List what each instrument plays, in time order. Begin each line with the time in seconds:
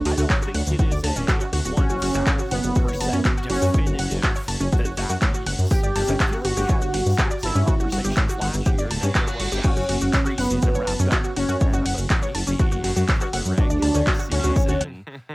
0.05 detuned saw bass D2, synth arpeggio sound F#4, open hi-hat, ride
0.17 detuned saw bass D2, synth arpeggio sound F#4, open hi-hat, shaker
0.30 synth arpeggio sound C#5, kick, clap, ride, shaker
0.42 synth arpeggio sound F#4, shaker
0.54 detuned saw bass D2, synth arpeggio sound F#5, open hi-hat, ride
0.67 detuned saw bass D2, shaker
0.79 synth arpeggio sound F#4, kick, ride, shaker
0.91 detuned saw bass D2, synth arpeggio sound D5, shaker
1.03 detuned saw bass D2, synth arpeggio sound A5, open hi-hat, ride
1.16 detuned saw bass D1, synth arpeggio sound C#4, shaker
1.28 synth arpeggio sound F#4, kick, clap, ride, shaker
1.41 synth arpeggio sound F#4, shaker
1.53 detuned saw bass D2, synth arpeggio sound F#4, open hi-hat, ride
1.65 detuned saw bass D1, synth arpeggio sound F#4, shaker
1.77 analog polysynth C#4, synth arpeggio sound F#4, kick, ride, shaker
1.90 detuned saw bass F#1, synth arpeggio sound F#4, shaker
2.02 detuned saw bass F#1, synth arpeggio sound F#4, open hi-hat, ride
2.14 detuned saw bass F#1, synth arpeggio sound F#4, shaker
2.27 synth arpeggio sound C#5, kick, clap, ride, shaker
2.39 synth arpeggio sound F#4, shaker
2.51 detuned saw bass F#1, analog polysynth B3, synth arpeggio sound F#5, open hi-hat, ride
2.64 detuned saw bass F#1, shaker
2.76 synth arpeggio sound F#4, kick, ride, shaker
2.88 detuned saw bass F#1, synth arpeggio sound C#5, shaker
3.00 detuned saw bass F#1, synth arpeggio sound A5, open hi-hat, ride
3.13 detuned saw bass F#2, synth arpeggio sound C#4, shaker
3.25 synth arpeggio sound F#4, kick, clap, ride, shaker
3.37 synth arpeggio sound F#4, shaker
3.49 detuned saw bass F#1, analog polysynth C#4, synth arpeggio sound F#4, open hi-hat, ride
3.62 detuned saw bass F#2, synth arpeggio sound F#4, shaker
3.74 synth arpeggio sound C#5, kick, ride, shaker
3.86 detuned saw bass F#1, synth arpeggio sound F#4, shaker
3.99 detuned saw bass F#1, synth arpeggio sound F#5, open hi-hat, ride
4.11 detuned saw bass F#1, open hi-hat, shaker
4.23 synth arpeggio sound F#4, kick, clap, ride, shaker
4.36 synth arpeggio sound C#5, shaker
4.48 detuned saw bass F#1, synth arpeggio sound A5, open hi-hat, ride
4.60 detuned saw bass F#1, synth arpeggio sound C#4, shaker
4.73 synth arpeggio sound F#4, kick, ride, shaker
4.85 detuned saw bass F#1, synth arpeggio sound F#4, shaker
4.97 detuned saw bass F#1, synth arpeggio sound F#4, open hi-hat, ride
5.09 detuned saw bass F#2, synth arpeggio sound F#4, shaker
5.22 synth arpeggio sound C#5, kick, clap, ride, shaker
5.34 synth arpeggio sound F#4, shaker
5.46 detuned saw bass F#1, synth arpeggio sound F#5, open hi-hat, ride
5.59 detuned saw bass F#2, shaker
5.71 analog polysynth G4, synth arpeggio sound G4, kick, ride, shaker
5.83 detuned saw bass G1, synth arpeggio sound D5, shaker
5.96 detuned saw bass G1, synth arpeggio sound A5, open hi-hat, ride
6.08 detuned saw bass G1, synth arpeggio sound C#4, shaker
6.20 synth arpeggio sound F#4, kick, clap, ride, shaker
6.33 synth arpeggio sound F#4, shaker
6.45 detuned saw bass G1, synth arpeggio sound F#4, analog polysynth F#4, open hi-hat, ride
6.57 detuned saw bass G1, synth arpeggio sound G4, shaker
6.69 synth arpeggio sound C#5, kick, ride, shaker
6.81 detuned saw bass G1, synth arpeggio sound F#4, shaker
6.94 detuned saw bass G1, synth arpeggio sound F#5, open hi-hat, ride
7.06 detuned saw bass G2, shaker
7.18 synth arpeggio sound G4, kick, clap, ride, shaker
7.31 synth arpeggio sound D5, shaker
7.43 detuned saw bass G1, analog polysynth E4, synth arpeggio sound A5, open hi-hat, ride
7.55 detuned saw bass G2, synth arpeggio sound C#4, shaker
7.68 synth arpeggio sound F#4, kick, ride, shaker
7.80 detuned saw bass G1, synth arpeggio sound F#4, shaker
7.92 detuned saw bass G1, synth arpeggio sound F#4, open hi-hat, ride
8.05 detuned saw bass G1, synth arpeggio sound G4, open hi-hat, shaker
8.17 synth arpeggio sound C#5, kick, clap, ride, shaker
8.29 synth arpeggio sound F#4, shaker
8.41 detuned saw bass G1, synth arpeggio sound F#5, open hi-hat, ride
8.54 detuned saw bass G1, shaker
8.66 synth arpeggio sound G4, kick, ride, reverse cymbal, shaker
8.78 detuned saw bass G1, synth arpeggio sound D5, shaker
8.91 detuned saw bass D1, synth arpeggio sound A5, open hi-hat, ride
9.03 detuned saw bass G2, synth arpeggio sound C#4, shaker
9.15 synth arpeggio sound F#4, kick, clap, ride, shaker
9.27 synth arpeggio sound F#4, shaker
9.40 detuned saw bass G1, synth arpeggio sound F#4, open hi-hat, ride
9.52 detuned saw bass G1, synth arpeggio sound G4, shaker
9.64 analog polysynth C#4, synth arpeggio sound F#4, kick, crash, ride, shaker
9.77 detuned saw bass F#1, synth arpeggio sound F#4, shaker
9.89 detuned saw bass F#1, synth arpeggio sound F#4, open hi-hat, ride
10.01 detuned saw bass F#1, synth arpeggio sound F#4, shaker
10.13 synth arpeggio sound C#5, kick, clap, ride, shaker
10.26 synth arpeggio sound F#4, shaker
10.38 detuned saw bass F#1, analog polysynth B3, synth arpeggio sound F#5, open hi-hat, ride
10.50 detuned saw bass F#1, shaker
10.63 synth arpeggio sound F#4, kick, ride, shaker
10.75 detuned saw bass F#1, synth arpeggio sound C#5, shaker
10.87 detuned saw bass F#1, synth arpeggio sound A5, open hi-hat, ride
10.99 detuned saw bass F#2, synth arpeggio sound C#4, shaker
11.12 synth arpeggio sound F#4, kick, clap, ride, shaker
11.24 synth arpeggio sound F#4, shaker
11.36 detuned saw bass F#1, analog polysynth C#4, synth arpeggio sound F#4, open hi-hat, ride
11.49 detuned saw bass F#2, synth arpeggio sound F#4, shaker
11.61 synth arpeggio sound C#5, kick, ride, shaker
11.73 detuned saw bass F#1, synth arpeggio sound F#4, shaker
11.86 detuned saw bass F#1, synth arpeggio sound F#5, open hi-hat, ride
11.98 detuned saw bass F#1, open hi-hat, shaker
12.10 synth arpeggio sound F#4, kick, clap, ride, shaker
12.22 synth arpeggio sound C#5, shaker
12.35 detuned saw bass F#1, synth arpeggio sound A5, open hi-hat, ride
12.47 detuned saw bass F#1, synth arpeggio sound C#4, shaker
12.59 synth arpeggio sound F#4, kick, ride, shaker
12.72 detuned saw bass F#1, synth arpeggio sound F#4, shaker
12.84 detuned saw bass F#1, synth arpeggio sound F#4, open hi-hat, ride
12.96 detuned saw bass F#2, synth arpeggio sound F#4, shaker
13.08 synth arpeggio sound C#5, kick, clap, ride, shaker
13.21 synth arpeggio sound F#4, shaker
13.33 detuned saw bass F#1, synth arpeggio sound F#5, open hi-hat, ride
13.46 detuned saw bass F#2, shaker
13.58 analog polysynth D4, synth arpeggio sound F#4, kick, ride, shaker
13.70 detuned saw bass D2, synth arpeggio sound D5, shaker
13.82 detuned saw bass D2, synth arpeggio sound A5, open hi-hat, ride
13.95 detuned saw bass D2, synth arpeggio sound C#4, shaker
14.07 synth arpeggio sound F#4, kick, clap, ride, shaker
14.19 synth arpeggio sound F#4, shaker
14.31 detuned saw bass D2, analog polysynth C#4, synth arpeggio sound F#4, open hi-hat, ride
14.44 detuned saw bass D2, synth arpeggio sound F#4, shaker
14.56 synth arpeggio sound C#5, kick, ride, shaker
14.68 detuned saw bass D2, synth arpeggio sound F#4, shaker
14.81 detuned saw bass D2, synth arpeggio sound F#5, open hi-hat, ride